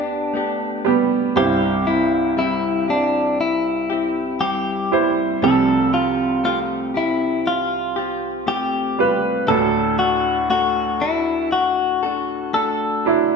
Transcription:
Already playing: grand piano D2 D3, clean electric guitar B3 D4 G4
0.34 clean electric guitar A3 B3 D4 G4
0.85 grand piano G3 B3 G4
1.36 grand piano C2 G2 G3 E4 C5, clean electric guitar C3 G3 C4 E4 G4
1.86 clean electric guitar C4 E4 G4
2.37 clean electric guitar G3 C4 E4 G4
2.88 clean electric guitar C4 D4 E4 G4
3.41 clean electric guitar E4
3.90 clean electric guitar C4 E4 G4
4.41 clean electric guitar G3 C4 E4 G4
4.92 grand piano G3 E4 C5
5.42 grand piano C2 C3 F3 G3 A4, clean electric guitar C3 A3 C4 F4 G4 A4
5.93 clean electric guitar C4 F4 G4
6.44 clean electric guitar A3 C4 F4 G4
6.94 clean electric guitar C4 E4 G4
7.47 clean electric guitar F4
7.96 clean electric guitar C4 F4 G4
8.47 clean electric guitar A3 C4 F4 G4
8.99 grand piano G3 F4 B4
9.48 grand piano D2 A2 F#3 D4 A4, clean electric guitar D3 A3 D4 F#4 A4
9.99 clean electric guitar D4 F#4 A4
10.50 clean electric guitar A3 D4 F#4 A4
11.01 clean electric guitar D4 E4 F#4 A4
11.52 clean electric guitar F#4
12.03 clean electric guitar D4 F#4 A4
12.53 clean electric guitar A3 D4 F#4 A4
13.05 grand piano F#3 D4 E4

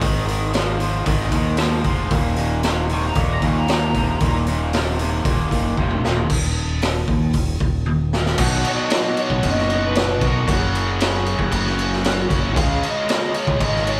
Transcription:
Already playing: lead electric guitar G#4
0.01 fingered electric bass G#1, overdriven electric guitar G#2 D#3, kick, open hi-hat
0.26 overdriven electric guitar G#2 D#3, open hi-hat
0.53 overdriven electric guitar G#2 F3, snare, open hi-hat
0.78 overdriven electric guitar G#2 F3, open hi-hat
1.05 fingered electric bass G#1, overdriven electric guitar G#2 D#3, kick, open hi-hat
1.20 snare
1.31 fingered electric bass D#2, overdriven electric guitar G#2 D#3, kick, open hi-hat
1.57 overdriven electric guitar G#2 F3, snare, open hi-hat
1.84 fingered electric bass F1, overdriven electric guitar G#2 F3, kick, open hi-hat
2.10 fingered electric bass D#1, overdriven electric guitar D#2 A#2, kick, open hi-hat
2.36 overdriven electric guitar D#2 A#2, open hi-hat
2.63 overdriven electric guitar D#2 C3, snare, open hi-hat
2.89 overdriven electric guitar D#2 C3, open hi-hat
2.94 lead electric guitar C#6
3.07 lead electric guitar A#5
3.15 fingered electric bass D#1, overdriven electric guitar D#2 A#2, kick, open hi-hat
3.20 lead electric guitar C#6
3.32 lead electric guitar A#5
3.42 fingered electric bass D#2, overdriven electric guitar D#2 A#2, kick, open hi-hat
3.47 lead electric guitar C#6
3.59 lead electric guitar A#5
3.68 overdriven electric guitar D#2 C3, lead electric guitar A#5, snare, open hi-hat
3.94 fingered electric bass D#1, overdriven electric guitar D#2 C3, kick, open hi-hat
4.20 fingered electric bass D#1, overdriven electric guitar D#2 A#2, kick, open hi-hat
4.46 overdriven electric guitar D#2 A#2, open hi-hat
4.73 overdriven electric guitar D#2 C3, snare, open hi-hat
4.98 overdriven electric guitar D#2 C3, open hi-hat
5.25 fingered electric bass D#1, overdriven electric guitar D#2 A#2, kick, open hi-hat
5.51 fingered electric bass F#1, overdriven electric guitar D#2 A#2, kick, open hi-hat
5.77 fingered electric bass F1, overdriven electric guitar D#2 C3, kick
5.90 mid tom
6.04 fingered electric bass D#1, overdriven electric guitar D#2 C3, snare
6.16 floor tom
6.30 fingered electric bass D#1, kick, crash
6.82 snare, open hi-hat
7.08 fingered electric bass D#2, kick
7.33 fingered electric bass D#1, kick, open hi-hat
7.60 fingered electric bass D#1, kick
7.86 high tom
8.13 snare
8.26 snare
8.38 fingered electric bass B1, overdriven electric guitar B2 F#3 B3 D#4 F#4, lead electric guitar F#5, kick, crash
8.64 lead electric guitar D#5, crash
8.90 snare, crash
9.17 lead electric guitar C#5, crash
9.30 fingered electric bass B1, kick
9.43 fingered electric bass F#1, kick, crash
9.47 lead electric guitar D#5
9.58 snare
9.70 crash
9.85 lead electric guitar B4
9.95 snare, crash
10.21 fingered electric bass B1, overdriven electric guitar B2 F#3 B3 D#4 F#4, kick, crash
10.26 lead electric guitar A#4
10.46 fingered electric bass F#1, overdriven electric guitar F#2 C#3 F#3 C#4 F#4, kick, crash
10.53 lead electric guitar G#4
10.75 crash
11.00 snare, crash
11.26 crash
11.39 fingered electric bass F#1, kick
11.52 fingered electric bass F#1, lead electric guitar F#4, kick, crash
11.67 snare
11.79 crash
11.93 snare
12.04 snare, crash
12.29 fingered electric bass F#1, overdriven electric guitar F#2 C#3 F#3 C#4 F#4, kick, crash
12.55 fingered electric bass C#2, overdriven electric guitar C#3 G#3 C#4 F4 G#4, lead electric guitar F5, kick, crash
12.83 lead electric guitar D#5, crash
13.09 snare, crash
13.34 lead electric guitar C#5, crash
13.47 fingered electric bass C#2, kick
13.60 fingered electric bass G#1, lead electric guitar D#5, kick, crash
13.75 snare
13.87 lead electric guitar C#5, crash

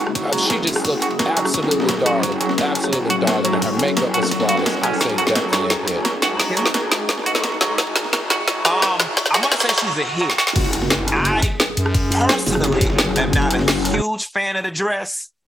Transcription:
Already playing: wobble bass F#1, synth drone F#3 C#4 G#4, riser
0.07 cross-stick
0.15 clean electric guitar F#3, kick, closed hi-hat, ride
0.33 wobble bass F#1, clean electric guitar F#3, closed hi-hat, ride
0.50 clean electric guitar F#3, kick, snare, closed hi-hat, ride
0.67 closed hi-hat, ride
0.76 cross-stick
0.85 wobble bass F#1, clean electric guitar F#3, kick, closed hi-hat, open hi-hat
1.02 clean electric guitar F#4, closed hi-hat, ride
1.11 ride
1.19 clean electric guitar F#3, kick, snare, closed hi-hat, ride
1.37 clean electric guitar F#3, closed hi-hat, ride
1.45 cross-stick
1.54 clean electric guitar F#3, kick, closed hi-hat, ride
1.63 snare
1.71 wobble bass A1, closed hi-hat, ride
1.80 snare
1.89 clean electric guitar F#3, kick, snare, closed hi-hat, ride
1.97 snare
2.06 clean electric guitar F#4, cross-stick, closed hi-hat, ride
2.23 wobble bass F#1, clean electric guitar F#3, synth drone A4, kick, closed hi-hat, ride
2.32 ride
2.41 clean electric guitar F#3, closed hi-hat, ride
2.49 snare
2.58 clean electric guitar F#3, kick, snare, closed hi-hat, ride
2.75 closed hi-hat, ride
2.84 cross-stick
2.93 clean electric guitar F#3, kick, closed hi-hat, ride
3.10 wobble bass F#1, clean electric guitar F#4, closed hi-hat, ride
3.27 clean electric guitar F#3, kick, snare, closed hi-hat, ride
3.45 clean electric guitar F#3, closed hi-hat, ride
3.53 cross-stick
3.62 wobble bass F#1, clean electric guitar F#3, kick, closed hi-hat, open hi-hat
3.79 closed hi-hat, ride
3.88 ride
3.97 clean electric guitar F#3, kick, snare, closed hi-hat, ride
4.14 clean electric guitar F#4, closed hi-hat, ride
4.22 wobble bass F1, cross-stick, snare
4.31 clean electric guitar F#3, kick, closed hi-hat, ride
4.40 snare
4.49 wobble bass F#1, clean electric guitar F#4, closed hi-hat, ride
4.57 snare
4.66 clean electric guitar G#3, kick, snare, closed hi-hat, ride
4.75 snare
4.83 clean electric guitar C#4, cross-stick, closed hi-hat, ride
5.01 wobble bass G#1, clean electric guitar F#3, synth drone G#3 D#4 G#4, kick, snare, closed hi-hat, ride
5.09 ride
5.18 clean electric guitar F#4, closed hi-hat, ride
5.27 snare
5.35 clean electric guitar F#3, kick, snare, closed hi-hat, ride
5.53 clean electric guitar F#3, snare, closed hi-hat, ride
5.70 clean electric guitar F#3, kick, snare, closed hi-hat, ride
5.87 wobble bass G#1, closed hi-hat, ride
6.05 clean electric guitar F#3, kick, snare, closed hi-hat, ride
6.22 clean electric guitar F#4, snare, closed hi-hat, ride
6.39 wobble bass G#1, clean electric guitar F#3, kick, snare, closed hi-hat, open hi-hat
6.57 clean electric guitar F#3, closed hi-hat, ride
6.66 snare, ride
6.74 clean electric guitar F#3, kick, snare, closed hi-hat, ride
6.92 snare, closed hi-hat, ride
7.09 clean electric guitar F#3, kick, snare, closed hi-hat, ride
7.18 snare
7.26 wobble bass B1, clean electric guitar F#4, closed hi-hat, ride
7.35 snare
7.44 clean electric guitar F#3, kick, snare, closed hi-hat, ride
7.52 snare
7.61 clean electric guitar F#3, snare, closed hi-hat, ride
7.78 wobble bass G#1, clean electric guitar F#3, kick, snare, closed hi-hat, ride
7.87 ride
7.96 snare, closed hi-hat, ride
8.04 snare
8.13 clean electric guitar F#3, kick, snare, closed hi-hat, ride
8.30 clean electric guitar F#4, snare, closed hi-hat, ride
8.48 clean electric guitar F#3, kick, snare, closed hi-hat, ride
8.65 wobble bass G#1, clean electric guitar F#3, snare, closed hi-hat, ride
8.82 clean electric guitar F#3, kick, snare, closed hi-hat, ride
9.00 snare, closed hi-hat, ride
9.17 clean electric guitar F#3, kick, snare, closed hi-hat, open hi-hat
9.26 snare
9.34 wobble bass G#1, clean electric guitar F#4, snare, closed hi-hat, ride
9.43 snare, ride
9.52 clean electric guitar F#3, kick, snare, closed hi-hat, ride
9.60 snare
9.69 wobble bass G#1, clean electric guitar F#3, snare, closed hi-hat, ride
9.78 snare
9.86 clean electric guitar F#3, swell
10.21 clean electric guitar F#3
10.30 snare
10.38 clean electric guitar F#4, snare
10.47 snare
10.56 wobble bass F#1, synth drone F#3 C#4 G#4, kick, closed hi-hat, crash, ride, impact
10.64 ride
10.73 closed hi-hat, ride
10.82 snare
10.90 snare, closed hi-hat, ride
11.08 closed hi-hat, ride
11.16 cross-stick
11.25 closed hi-hat, ride
11.42 kick, closed hi-hat, ride
11.60 snare, closed hi-hat, ride
11.77 fm bass F#2, closed hi-hat, ride
11.86 cross-stick
11.94 kick, closed hi-hat, open hi-hat
12.12 closed hi-hat, ride
12.20 ride
12.29 snare, closed hi-hat, ride
12.46 wobble bass F#1, open hi-hat, ride
12.55 cross-stick
12.64 closed hi-hat, ride
12.72 snare
12.81 kick, closed hi-hat, ride
12.90 snare
12.98 snare, closed hi-hat, ride
13.07 snare
13.16 cross-stick, closed hi-hat, ride
13.33 wobble bass F#1, synth drone A4, kick, closed hi-hat, ride
13.42 ride
13.50 closed hi-hat, ride
13.59 snare
13.68 snare, closed hi-hat, ride
13.85 closed hi-hat, ride
13.94 cross-stick

